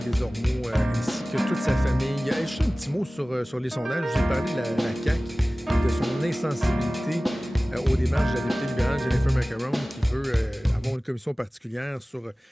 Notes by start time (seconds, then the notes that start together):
Already playing: D#3 G3 A#3 C4 D4 G4 A#4
0.01 closed hi-hat
0.13 kick, closed hi-hat
0.34 closed hi-hat
0.44 kick, closed hi-hat
0.63 closed hi-hat
0.72 A#1 D#3 G3 A#3 C4, kick
0.77 D4, closed hi-hat
0.94 closed hi-hat
1.08 snare
1.25 closed hi-hat
1.35 D#3 G3 A#3 C4, closed hi-hat
1.40 D4
1.56 closed hi-hat
1.64 D#3 G3 A#3 C4
1.68 C2 D4, kick, closed hi-hat
1.87 closed hi-hat
1.99 closed hi-hat
2.17 closed hi-hat
2.31 snare
2.48 closed hi-hat
2.61 kick, closed hi-hat
2.82 closed hi-hat
3.71 D#4
3.85 G4
4.03 A#4
4.15 D#2 D#3 G3 A#3 D4, kick, closed hi-hat
4.20 F4
4.34 closed hi-hat
4.47 closed hi-hat
4.64 closed hi-hat
4.78 snare
4.95 closed hi-hat
5.08 kick, snare, closed hi-hat
5.29 closed hi-hat
5.39 kick, closed hi-hat
5.58 closed hi-hat
5.66 D2 G3 A#3 D4 D#4, kick
5.71 F4, closed hi-hat
5.88 closed hi-hat
6.02 snare
6.20 closed hi-hat
6.32 closed hi-hat
6.51 closed hi-hat
6.61 D#2 D#3 F#3 A#3 D4, kick, closed hi-hat
6.66 G3 F4
6.81 closed hi-hat
6.94 closed hi-hat
7.11 closed hi-hat
7.25 snare
7.43 closed hi-hat
7.55 kick, closed hi-hat
7.76 closed hi-hat
7.86 D#2, kick, closed hi-hat
8.05 closed hi-hat
8.15 D#3 G3 A#3 D4, kick, closed hi-hat
8.20 G4
8.36 closed hi-hat
8.47 G4, snare
8.68 closed hi-hat
8.79 D#2 A#4, kick, closed hi-hat
8.98 G4, closed hi-hat
9.11 C2, kick, closed hi-hat
9.29 closed hi-hat
9.42 closed hi-hat
9.59 closed hi-hat
9.73 snare
9.91 closed hi-hat
10.03 kick, closed hi-hat
10.24 closed hi-hat
10.34 kick, closed hi-hat
10.53 closed hi-hat
10.65 A#1, kick, closed hi-hat
10.84 closed hi-hat